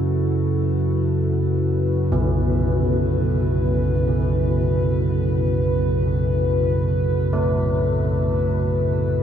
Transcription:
Already playing: synth drone F#2 C#3, analog synth pad E4 F#4 A4 B4
2.12 church bells B2
7.33 church bells A3

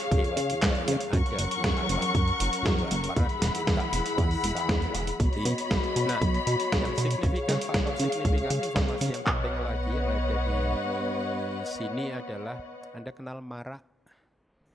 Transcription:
Already playing: string section G#4 C#5 F5
0.11 analog synth bass C#2, kick, closed hi-hat
0.24 closed hi-hat
0.37 analog synth bass C#3, closed hi-hat
0.50 closed hi-hat
0.62 analog synth bass C#2, kick, snare, clap, closed hi-hat
0.75 closed hi-hat
0.88 analog synth bass C#3, closed hi-hat
1.01 closed hi-hat
1.13 analog synth bass F#2, string section F#3 C#4 A#4 F#5 C#6, kick, closed hi-hat
1.26 closed hi-hat
1.39 analog synth bass F#1, closed hi-hat
1.51 closed hi-hat
1.64 analog synth bass F#2, kick, snare, closed hi-hat
1.77 closed hi-hat
1.89 analog synth bass F#1, closed hi-hat
2.02 closed hi-hat
2.15 analog synth bass F#2, kick, closed hi-hat
2.28 closed hi-hat
2.40 analog synth bass F#1, closed hi-hat
2.53 closed hi-hat
2.66 analog synth bass F#2, kick, snare, closed hi-hat
2.78 closed hi-hat
2.91 analog synth bass F#1, closed hi-hat
3.04 closed hi-hat
3.16 analog synth bass E2, string section E3 E4 G#4 F#5 B5, kick, closed hi-hat
3.29 closed hi-hat
3.42 analog synth bass E1, snare, closed hi-hat
3.55 closed hi-hat
3.67 analog synth bass E2, kick, snare, closed hi-hat
3.80 closed hi-hat
3.93 analog synth bass E1, closed hi-hat
4.06 closed hi-hat
4.18 analog synth bass E2, kick, closed hi-hat
4.31 closed hi-hat
4.44 analog synth bass E1, closed hi-hat
4.57 closed hi-hat
4.69 analog synth bass E2, kick, snare, closed hi-hat
4.82 closed hi-hat
4.94 analog synth bass E1, closed hi-hat
5.07 closed hi-hat
5.20 analog synth bass B1, string section B3 F#4 C#5 D#5 B5, kick, closed hi-hat
5.33 closed hi-hat
5.45 analog synth bass B2, closed hi-hat
5.58 closed hi-hat
5.71 analog synth bass B1, kick, snare, closed hi-hat
5.83 closed hi-hat
5.96 analog synth bass B2, closed hi-hat
6.09 closed hi-hat
6.22 analog synth bass B1, kick, closed hi-hat
6.34 closed hi-hat
6.47 analog synth bass B2, closed hi-hat
6.60 closed hi-hat
6.72 analog synth bass B1, kick, snare, closed hi-hat
6.85 closed hi-hat
6.98 analog synth bass B2, closed hi-hat
7.11 closed hi-hat
7.23 analog synth bass C#2, string section G#4 F5, kick, closed hi-hat
7.36 closed hi-hat
7.49 analog synth bass C#3, snare, closed hi-hat
7.61 closed hi-hat
7.74 analog synth bass C#2, kick, snare, closed hi-hat
7.87 closed hi-hat
7.99 analog synth bass C#3, closed hi-hat
8.12 closed hi-hat
8.25 analog synth bass C#2, kick, closed hi-hat
8.38 closed hi-hat
8.50 analog synth bass C#3, closed hi-hat
8.63 closed hi-hat
8.76 analog synth bass C#2, kick, snare, closed hi-hat
8.88 closed hi-hat
9.01 analog synth bass C#3, closed hi-hat
9.14 closed hi-hat
9.27 analog synth bass B1, string section B3 B4 C#5 D#5 F#5, kick, clap

